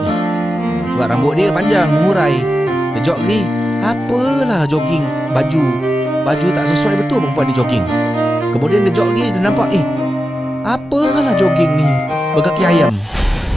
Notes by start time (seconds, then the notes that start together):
Already playing: D#4
0.05 F3 A3 C4 F4 F5
0.09 D4
0.60 A#3
0.85 C4
1.11 D#3 C4 G5
1.16 F5
1.38 D#4
1.60 D3 A3 D4 F4 F5
1.90 D#4
2.15 F4 F5
2.40 G4
2.66 C3 F4 G5
2.71 F5
2.93 D4
3.16 A#2 A#3 D4 F4 F5
3.72 F5
3.98 G5
4.24 D3 A5
4.51 A#5 C6
4.74 C3 C4 D#4 D#5
5.03 D4
5.29 D#4 D#5
5.56 F4
5.81 G4 D#5
6.07 D#4
6.31 D3 D4 F4 F5
7.12 C4
7.37 C3 C4
7.63 D#4
7.86 A#2 A#3 D4 F4
7.90 F5
8.16 D#4
8.41 F4 F5
8.67 G4
8.93 F4 F5
9.20 D4
9.43 C3 D#3 D4 D#5
9.97 C4 D#4 D#5
11.02 C3 C4 D#4 C5 D#5
11.31 D5
11.56 D#5
11.83 F5
12.08 D#3 C5 G5
12.34 D#5
12.56 F3 A3 C4 F4
12.61 F3 D5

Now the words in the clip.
ni? Ha, sebab rambut dia panjang mengurai. Dia jog lagi apalah jogging baju baju tak sesuai betul perempuan ni jogging. Kemudian dia jog lagi dia nampak eh apalah jogging ni berkaki ayam.